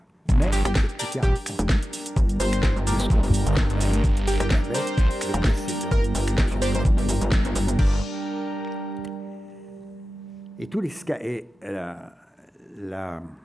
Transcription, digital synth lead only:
0.52 G4
0.65 G4
1.23 G4
2.40 C5
4.27 G4
4.41 G4
4.74 C5
5.92 A#4
6.62 C5
6.75 C5

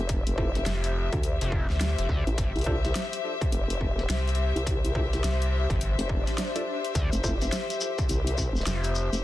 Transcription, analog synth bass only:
0.66 F1
1.42 F1
1.70 D2
1.99 F1
2.09 D2
2.38 G1
4.10 C2
5.24 C2
5.70 G1
6.95 D2
8.66 F1

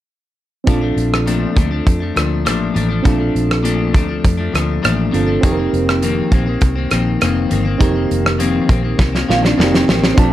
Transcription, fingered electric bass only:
0.68 A#1
0.97 A#1
1.57 D2
1.87 F2
2.16 D2
2.46 A1
2.76 A1
3.06 A#1
3.35 A#1
3.94 D2
4.24 F2
4.54 D2
4.85 A1
5.14 G1
5.43 F1
5.73 F1
6.32 A#1
6.62 C2
6.92 A#1
7.22 F1
7.52 G1
7.80 F1
8.11 F1
8.70 A#1
8.99 C2
9.29 A#1
9.59 F1
9.88 A1
10.18 A#1

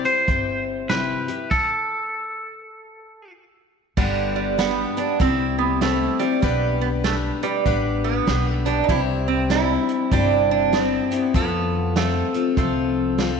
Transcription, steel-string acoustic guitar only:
0.05 E4 G4 C5
0.28 C4 E4 G4 C5
0.89 C3 C4 E4 G4
1.28 E4 G4
3.97 G2 D3 G3 B3 D4 G4
4.58 G3 B3 D4 G4
4.97 G3 B3 D4 G4
5.20 C3 G3 E4 G4
5.81 G3 C4 E4 G4
6.19 C4 E4 G4
6.42 B3 D4 G4 B4
7.04 B3 D4 G4 B4
7.43 D4 G4 B4
7.66 B3 D4 G4 B4
8.27 B3 D4 G4 B4
8.66 D4 G4 B4
8.89 C3 G3 C4 E4 G4
9.50 G3 C4 E4 G4
10.12 C3 G3 C4 E4 G4
10.72 G3 C4 E4 G4
11.11 C4 E4 G4
11.34 F3 F4 A4
11.96 F3 C4 F4 A4
12.34 C4 F4 A4
12.57 F3 C4 F4 A4
13.18 F3 C4 F4 A4

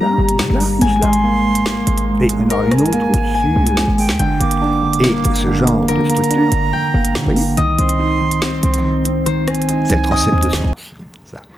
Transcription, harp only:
Already playing: G3 G4 A#5
0.81 G#5
1.66 A#3
2.50 A#4
3.35 G#5
4.19 G5
5.04 A#3
5.88 A#4
6.73 G5
7.57 D#5
8.42 C4
9.26 C5
10.11 D#5

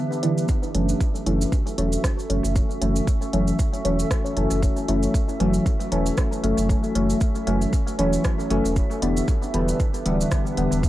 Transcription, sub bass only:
0.75 F#1
1.26 F#1
1.78 E1
2.30 F#1
2.44 F#1
2.82 F#1
3.33 F#1
3.85 E1
4.37 F#1
4.51 F#1
4.88 F#1
5.40 F#1
5.92 E1
6.43 F#1
6.58 F#1
6.95 F#1
7.47 F#1
7.99 E1
8.50 F#1
8.65 E1
9.02 E1
9.54 E1
10.06 D1
10.57 E1
10.72 E1

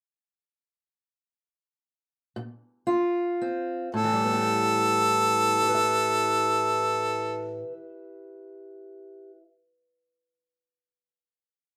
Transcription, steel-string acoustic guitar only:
2.36 A#2
2.87 F4
3.42 C4
3.94 A2
4.04 E3
4.13 G3
4.24 B3
4.33 G4
5.63 G4
5.69 B4
5.75 E5

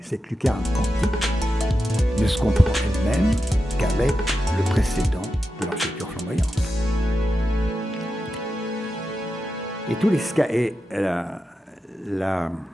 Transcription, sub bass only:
0.46 A1
0.65 A1
0.94 A1
1.13 A1
1.22 A1
1.42 A1
1.71 A2
1.90 A2
1.99 B1
2.18 B1
2.47 B1
2.66 B1
2.75 B1
2.94 B1
3.24 B1
3.43 B1
3.52 F#1
3.71 F#1
4.00 F#1
4.19 F#1
4.28 F#1
4.47 F#2
4.76 D1
4.95 D1
6.57 A1

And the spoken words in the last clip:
cette lucarne antique ne se comprend elle-même qu'avec le précédent de l'architecture flamboyante. Et tous les et la,